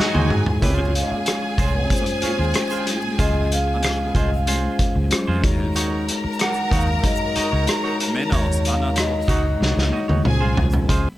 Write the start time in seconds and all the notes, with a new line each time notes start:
Already playing: G#3 D#4 F#4 G#4 C5 D#5 G#5
0.00 F#3 C4 D#4 F#4
0.14 D#2 D#4 F#4 C5, high tom
0.30 G#2, muted clean electric guitar stroke, mid tom
0.46 muted clean electric guitar stroke, floor tom
0.61 C#2 G#3 C#4 E4 F4 G4 G#4 A#4 B4 C#5 G#5, kick, closed hi-hat
0.71 F4 C#5
0.75 G#4 C5
0.95 F5, closed hi-hat
1.11 muted clean electric guitar stroke, muted fingered electric bass stroke
1.26 muted clean electric guitar stroke, cross-stick, closed hi-hat
1.42 muted clean electric guitar stroke
1.58 C2 F4 G#4 C5 C#5, kick, closed hi-hat
1.75 muted clean electric guitar stroke
1.90 G#3 C#4 F4 C5, muted clean electric guitar stroke, kick, closed hi-hat
2.06 muted clean electric guitar stroke, closed hi-hat
2.22 F4 G#4 C#5, muted fingered electric bass stroke, closed hi-hat
2.39 D#2 F4 G#4 C5
2.54 G#3 C#4 F4 C5, cross-stick, closed hi-hat
2.71 F4 G#4 C5
2.87 muted clean electric guitar stroke, closed hi-hat
3.03 muted clean electric guitar stroke
3.18 C#2 G#3 C#4 F4 G#4 C5 D#5, kick, closed hi-hat
3.52 F5, closed hi-hat
3.67 muted clean electric guitar stroke
3.83 muted clean electric guitar stroke, cross-stick, closed hi-hat
3.99 muted clean electric guitar stroke
4.15 C2 F4 G#4 C5 D#5, kick, closed hi-hat
4.31 F5, muted clean electric guitar stroke
4.46 G#3 C#4 F4 G#4 C5, closed hi-hat
4.79 muted fingered electric bass stroke, muted clean electric guitar stroke, kick, cross-stick, closed hi-hat
4.96 C#2, muted clean electric guitar stroke
5.10 G#3 C#4 F4 C5, muted clean electric guitar stroke, muted fingered electric bass stroke, cross-stick, closed hi-hat
5.27 F2 F4 G#4 C5
5.42 D#2 G#3 D#4 F#4 A#4 C#5 A#5, muted clean electric guitar stroke, kick, closed hi-hat
5.60 muted clean electric guitar stroke
5.76 D#4 F#4 C#5, closed hi-hat
6.08 closed hi-hat
6.24 muted clean electric guitar stroke, muted fingered electric bass stroke
6.39 F#5, muted clean electric guitar stroke, cross-stick, closed hi-hat
6.55 muted clean electric guitar stroke
6.71 D#2 D#4 F#4 C#5 F5, kick, closed hi-hat
6.88 muted clean electric guitar stroke
6.98 F5
7.03 G#3 D#4 F#4 C#5 D#5, muted clean electric guitar stroke, kick, closed hi-hat
7.20 muted clean electric guitar stroke
7.35 D#4 F#4 D#5, muted fingered electric bass stroke, closed hi-hat
7.52 C#2 D#4 F#4 C#5
7.66 G#3 D#4 F#4 C#5, cross-stick, closed hi-hat
7.84 D#4 F#4 C#5
8.00 muted clean electric guitar stroke, closed hi-hat
8.16 muted clean electric guitar stroke
8.31 D#2 G#3 D#4 F#4 C#5, kick, closed hi-hat
8.65 F5, closed hi-hat
8.80 muted clean electric guitar stroke
8.96 muted clean electric guitar stroke, cross-stick, closed hi-hat
9.00 D#5
9.12 muted clean electric guitar stroke
9.28 C#2 F#3 C#4 D#4 F#4 C#5, kick, closed hi-hat
9.44 muted clean electric guitar stroke
9.60 C2 G#3 D#4 F#4 C#5, muted clean electric guitar stroke, snare
9.76 C#2, muted clean electric guitar stroke, snare
9.92 D#4 F#4 D#5
10.08 D#2 D#4 F#4 C#5, high tom
10.23 C#2 G#3 C#4 F4 G#4 C5 G#5, muted clean electric guitar stroke, mid tom
10.41 C2 F4 G#4 C5
10.57 C2, muted clean electric guitar stroke, floor tom
10.73 muted clean electric guitar stroke, floor tom
10.88 C#2 G#3 C#4 F4 G#4 C5 G#5, kick, closed hi-hat